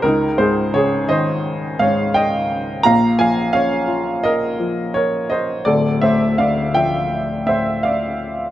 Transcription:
0, 0, Header, 1, 2, 480
1, 0, Start_track
1, 0, Tempo, 704225
1, 22, Time_signature, 4, 2, 24, 8
1, 3863, Tempo, 729040
1, 5737, End_track
2, 0, Start_track
2, 0, Title_t, "Upright piano"
2, 0, Program_c, 0, 0
2, 0, Control_c, 0, 64, 127
2, 16, Note_on_c, 0, 70, 86
2, 23, Note_on_c, 0, 37, 59
2, 30, Control_c, 0, 64, 0
2, 35, Note_on_c, 0, 63, 68
2, 170, Control_c, 0, 64, 127
2, 252, Note_off_c, 0, 63, 0
2, 259, Note_on_c, 0, 72, 77
2, 264, Note_on_c, 0, 44, 47
2, 266, Note_off_c, 0, 70, 0
2, 273, Note_on_c, 0, 68, 59
2, 493, Note_off_c, 0, 68, 0
2, 501, Note_on_c, 0, 49, 46
2, 504, Note_on_c, 0, 73, 86
2, 509, Note_off_c, 0, 72, 0
2, 517, Note_on_c, 0, 68, 67
2, 728, Note_off_c, 0, 73, 0
2, 735, Note_off_c, 0, 68, 0
2, 737, Note_on_c, 0, 51, 54
2, 740, Note_on_c, 0, 75, 81
2, 755, Note_on_c, 0, 72, 67
2, 1199, Note_off_c, 0, 44, 0
2, 1203, Note_off_c, 0, 72, 0
2, 1223, Note_on_c, 0, 77, 85
2, 1225, Note_on_c, 0, 44, 50
2, 1238, Note_off_c, 0, 75, 0
2, 1238, Note_on_c, 0, 73, 66
2, 1434, Note_off_c, 0, 49, 0
2, 1453, Note_off_c, 0, 73, 0
2, 1461, Note_on_c, 0, 79, 87
2, 1469, Note_off_c, 0, 77, 0
2, 1473, Note_on_c, 0, 75, 74
2, 1669, Note_off_c, 0, 51, 0
2, 1910, Note_off_c, 0, 79, 0
2, 1911, Note_off_c, 0, 37, 0
2, 1915, Note_off_c, 0, 75, 0
2, 1916, Note_off_c, 0, 44, 0
2, 1932, Note_on_c, 0, 82, 101
2, 1941, Note_on_c, 0, 34, 56
2, 1944, Note_on_c, 0, 46, 68
2, 1947, Control_c, 0, 64, 0
2, 1949, Note_on_c, 0, 77, 82
2, 2073, Control_c, 0, 64, 127
2, 2165, Note_off_c, 0, 77, 0
2, 2172, Note_on_c, 0, 80, 87
2, 2174, Note_on_c, 0, 53, 51
2, 2180, Note_off_c, 0, 82, 0
2, 2187, Note_on_c, 0, 77, 74
2, 2395, Note_off_c, 0, 77, 0
2, 2405, Note_on_c, 0, 77, 90
2, 2408, Note_on_c, 0, 61, 51
2, 2418, Note_off_c, 0, 80, 0
2, 2419, Note_on_c, 0, 73, 66
2, 2642, Note_on_c, 0, 65, 51
2, 2870, Note_off_c, 0, 73, 0
2, 2887, Note_on_c, 0, 75, 89
2, 2898, Note_on_c, 0, 70, 69
2, 2905, Note_off_c, 0, 77, 0
2, 3109, Note_off_c, 0, 53, 0
2, 3133, Note_on_c, 0, 53, 49
2, 3348, Note_off_c, 0, 61, 0
2, 3352, Note_off_c, 0, 70, 0
2, 3368, Note_on_c, 0, 73, 78
2, 3385, Note_on_c, 0, 70, 58
2, 3388, Note_off_c, 0, 75, 0
2, 3585, Note_off_c, 0, 65, 0
2, 3596, Note_off_c, 0, 73, 0
2, 3605, Note_off_c, 0, 70, 0
2, 3610, Note_on_c, 0, 75, 77
2, 3624, Note_on_c, 0, 72, 57
2, 3835, Note_off_c, 0, 34, 0
2, 3837, Note_off_c, 0, 46, 0
2, 3837, Note_off_c, 0, 53, 0
2, 3840, Note_off_c, 0, 75, 0
2, 3848, Note_off_c, 0, 72, 0
2, 3851, Note_on_c, 0, 74, 82
2, 3858, Note_on_c, 0, 26, 53
2, 3858, Note_on_c, 0, 38, 56
2, 3862, Note_on_c, 0, 69, 63
2, 3868, Control_c, 0, 64, 0
2, 3968, Control_c, 0, 64, 127
2, 4077, Note_off_c, 0, 74, 0
2, 4083, Note_off_c, 0, 69, 0
2, 4092, Note_on_c, 0, 76, 79
2, 4097, Note_on_c, 0, 45, 47
2, 4103, Note_on_c, 0, 72, 59
2, 4319, Note_off_c, 0, 76, 0
2, 4325, Note_off_c, 0, 72, 0
2, 4333, Note_on_c, 0, 77, 78
2, 4335, Note_on_c, 0, 50, 44
2, 4346, Note_on_c, 0, 74, 57
2, 4559, Note_off_c, 0, 77, 0
2, 4566, Note_off_c, 0, 74, 0
2, 4569, Note_on_c, 0, 53, 45
2, 4572, Note_on_c, 0, 79, 85
2, 4586, Note_on_c, 0, 76, 58
2, 5021, Note_off_c, 0, 79, 0
2, 5024, Note_off_c, 0, 45, 0
2, 5028, Note_off_c, 0, 76, 0
2, 5045, Note_on_c, 0, 45, 42
2, 5048, Note_on_c, 0, 76, 74
2, 5062, Note_on_c, 0, 72, 55
2, 5263, Note_off_c, 0, 50, 0
2, 5273, Note_off_c, 0, 76, 0
2, 5280, Note_off_c, 0, 72, 0
2, 5288, Note_on_c, 0, 77, 71
2, 5300, Note_on_c, 0, 74, 53
2, 5503, Note_off_c, 0, 53, 0
2, 5737, Note_off_c, 0, 26, 0
2, 5737, Note_off_c, 0, 38, 0
2, 5737, Note_off_c, 0, 45, 0
2, 5737, Note_off_c, 0, 74, 0
2, 5737, Note_off_c, 0, 77, 0
2, 5737, End_track
0, 0, End_of_file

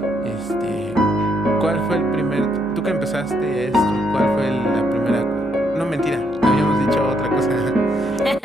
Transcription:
0, 0, Header, 1, 2, 480
1, 0, Start_track
1, 0, Tempo, 927357
1, 506, Time_signature, 6, 3, 24, 8
1, 1943, Tempo, 884956
1, 4458, End_track
2, 0, Start_track
2, 0, Title_t, "Grand piano"
2, 0, Program_c, 0, 0
2, 0, Control_c, 0, 64, 127
2, 0, Note_on_c, 0, 32, 52
2, 0, Note_on_c, 0, 44, 58
2, 0, Note_on_c, 0, 56, 46
2, 0, Note_on_c, 0, 61, 45
2, 0, Note_on_c, 0, 65, 45
2, 0, Note_on_c, 0, 73, 53
2, 0, Note_on_c, 0, 82, 75
2, 15, Note_off_c, 0, 73, 0
2, 15, Note_on_c, 0, 73, 49
2, 163, Note_off_c, 0, 56, 0
2, 256, Note_off_c, 0, 65, 0
2, 256, Note_on_c, 0, 65, 54
2, 404, Note_off_c, 0, 73, 0
2, 472, Note_off_c, 0, 32, 0
2, 474, Note_off_c, 0, 44, 0
2, 493, Note_on_c, 0, 32, 55
2, 501, Note_on_c, 0, 83, 73
2, 502, Note_off_c, 0, 65, 0
2, 502, Note_on_c, 0, 44, 63
2, 513, Control_c, 0, 64, 0
2, 514, Note_off_c, 0, 61, 0
2, 519, Note_off_c, 0, 82, 0
2, 601, Control_c, 0, 64, 127
2, 752, Note_on_c, 0, 73, 56
2, 754, Note_on_c, 0, 56, 48
2, 892, Note_off_c, 0, 83, 0
2, 989, Note_on_c, 0, 66, 49
2, 993, Note_on_c, 0, 61, 50
2, 1137, Note_off_c, 0, 73, 0
2, 1138, Note_off_c, 0, 56, 0
2, 1233, Note_on_c, 0, 56, 51
2, 1376, Note_off_c, 0, 66, 0
2, 1378, Note_off_c, 0, 61, 0
2, 1477, Note_on_c, 0, 73, 51
2, 1615, Note_off_c, 0, 56, 0
2, 1711, Note_on_c, 0, 66, 57
2, 1852, Note_off_c, 0, 73, 0
2, 1916, Note_off_c, 0, 32, 0
2, 1920, Note_off_c, 0, 44, 0
2, 1933, Note_on_c, 0, 32, 58
2, 1937, Note_on_c, 0, 44, 61
2, 1939, Note_on_c, 0, 82, 82
2, 1944, Note_off_c, 0, 66, 0
2, 1954, Control_c, 0, 64, 0
2, 2030, Control_c, 0, 64, 127
2, 2182, Note_on_c, 0, 56, 52
2, 2185, Note_on_c, 0, 73, 59
2, 2332, Note_off_c, 0, 82, 0
2, 2427, Note_on_c, 0, 65, 49
2, 2430, Note_on_c, 0, 61, 53
2, 2572, Note_off_c, 0, 56, 0
2, 2574, Note_off_c, 0, 73, 0
2, 2669, Note_on_c, 0, 56, 56
2, 2812, Note_off_c, 0, 65, 0
2, 2814, Note_off_c, 0, 61, 0
2, 2909, Note_on_c, 0, 73, 57
2, 3052, Note_off_c, 0, 56, 0
2, 3155, Note_on_c, 0, 65, 65
2, 3292, Note_off_c, 0, 73, 0
2, 3361, Note_off_c, 0, 32, 0
2, 3364, Note_off_c, 0, 44, 0
2, 3390, Note_on_c, 0, 32, 66
2, 3391, Note_off_c, 0, 65, 0
2, 3394, Note_on_c, 0, 44, 73
2, 3394, Note_on_c, 0, 83, 79
2, 3396, Control_c, 0, 64, 0
2, 3474, Control_c, 0, 64, 127
2, 3636, Note_on_c, 0, 56, 57
2, 3638, Note_on_c, 0, 73, 57
2, 3774, Note_off_c, 0, 83, 0
2, 3872, Note_on_c, 0, 66, 61
2, 3873, Note_on_c, 0, 61, 55
2, 4015, Note_off_c, 0, 56, 0
2, 4016, Note_off_c, 0, 73, 0
2, 4112, Note_on_c, 0, 56, 66
2, 4252, Note_off_c, 0, 66, 0
2, 4253, Note_off_c, 0, 61, 0
2, 4354, Note_on_c, 0, 73, 66
2, 4458, Note_off_c, 0, 32, 0
2, 4458, Note_off_c, 0, 44, 0
2, 4458, Note_off_c, 0, 56, 0
2, 4458, Note_off_c, 0, 73, 0
2, 4458, End_track
0, 0, End_of_file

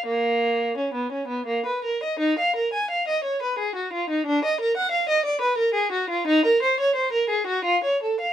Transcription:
0, 0, Header, 1, 2, 480
1, 0, Start_track
1, 0, Tempo, 713436
1, 32, Time_signature, 3, 2, 24, 8
1, 1952, Tempo, 672646
1, 3872, Tempo, 692042
1, 5764, End_track
2, 0, Start_track
2, 0, Title_t, "Violin"
2, 0, Program_c, 0, 40
2, 42, Note_on_c, 0, 58, 68
2, 509, Note_off_c, 0, 58, 0
2, 521, Note_on_c, 0, 61, 48
2, 632, Note_on_c, 0, 59, 46
2, 633, Note_off_c, 0, 61, 0
2, 747, Note_off_c, 0, 59, 0
2, 754, Note_on_c, 0, 61, 43
2, 860, Note_on_c, 0, 59, 46
2, 868, Note_off_c, 0, 61, 0
2, 980, Note_off_c, 0, 59, 0
2, 983, Note_on_c, 0, 58, 55
2, 1103, Note_off_c, 0, 58, 0
2, 1115, Note_on_c, 0, 71, 42
2, 1232, Note_off_c, 0, 71, 0
2, 1242, Note_on_c, 0, 70, 47
2, 1358, Note_off_c, 0, 70, 0
2, 1368, Note_on_c, 0, 75, 44
2, 1476, Note_on_c, 0, 63, 66
2, 1483, Note_off_c, 0, 75, 0
2, 1597, Note_off_c, 0, 63, 0
2, 1607, Note_on_c, 0, 77, 56
2, 1720, Note_off_c, 0, 77, 0
2, 1722, Note_on_c, 0, 70, 50
2, 1835, Note_off_c, 0, 70, 0
2, 1839, Note_on_c, 0, 80, 50
2, 1951, Note_off_c, 0, 80, 0
2, 1954, Note_on_c, 0, 77, 52
2, 2072, Note_off_c, 0, 77, 0
2, 2078, Note_on_c, 0, 75, 59
2, 2194, Note_on_c, 0, 73, 53
2, 2195, Note_off_c, 0, 75, 0
2, 2314, Note_off_c, 0, 73, 0
2, 2325, Note_on_c, 0, 71, 55
2, 2441, Note_off_c, 0, 71, 0
2, 2442, Note_on_c, 0, 68, 56
2, 2560, Note_on_c, 0, 66, 45
2, 2561, Note_off_c, 0, 68, 0
2, 2681, Note_off_c, 0, 66, 0
2, 2686, Note_on_c, 0, 65, 51
2, 2805, Note_off_c, 0, 65, 0
2, 2806, Note_on_c, 0, 63, 57
2, 2924, Note_on_c, 0, 62, 79
2, 2926, Note_off_c, 0, 63, 0
2, 3044, Note_off_c, 0, 62, 0
2, 3054, Note_on_c, 0, 75, 60
2, 3168, Note_off_c, 0, 75, 0
2, 3170, Note_on_c, 0, 70, 62
2, 3284, Note_off_c, 0, 70, 0
2, 3285, Note_on_c, 0, 78, 72
2, 3389, Note_on_c, 0, 77, 64
2, 3399, Note_off_c, 0, 78, 0
2, 3509, Note_off_c, 0, 77, 0
2, 3514, Note_on_c, 0, 75, 67
2, 3628, Note_on_c, 0, 74, 63
2, 3631, Note_off_c, 0, 75, 0
2, 3744, Note_on_c, 0, 71, 66
2, 3747, Note_off_c, 0, 74, 0
2, 3860, Note_on_c, 0, 70, 69
2, 3865, Note_off_c, 0, 71, 0
2, 3975, Note_on_c, 0, 68, 65
2, 3981, Note_off_c, 0, 70, 0
2, 4098, Note_off_c, 0, 68, 0
2, 4099, Note_on_c, 0, 66, 62
2, 4220, Note_off_c, 0, 66, 0
2, 4224, Note_on_c, 0, 65, 65
2, 4343, Note_on_c, 0, 63, 85
2, 4345, Note_off_c, 0, 65, 0
2, 4465, Note_off_c, 0, 63, 0
2, 4470, Note_on_c, 0, 70, 63
2, 4586, Note_off_c, 0, 70, 0
2, 4588, Note_on_c, 0, 72, 61
2, 4704, Note_off_c, 0, 72, 0
2, 4711, Note_on_c, 0, 73, 61
2, 4816, Note_on_c, 0, 72, 64
2, 4824, Note_off_c, 0, 73, 0
2, 4935, Note_off_c, 0, 72, 0
2, 4936, Note_on_c, 0, 70, 64
2, 5053, Note_off_c, 0, 70, 0
2, 5053, Note_on_c, 0, 68, 57
2, 5171, Note_off_c, 0, 68, 0
2, 5173, Note_on_c, 0, 66, 63
2, 5292, Note_off_c, 0, 66, 0
2, 5297, Note_on_c, 0, 65, 70
2, 5415, Note_off_c, 0, 65, 0
2, 5430, Note_on_c, 0, 73, 52
2, 5545, Note_off_c, 0, 73, 0
2, 5562, Note_on_c, 0, 69, 46
2, 5675, Note_off_c, 0, 69, 0
2, 5684, Note_on_c, 0, 77, 50
2, 5764, Note_off_c, 0, 77, 0
2, 5764, End_track
0, 0, End_of_file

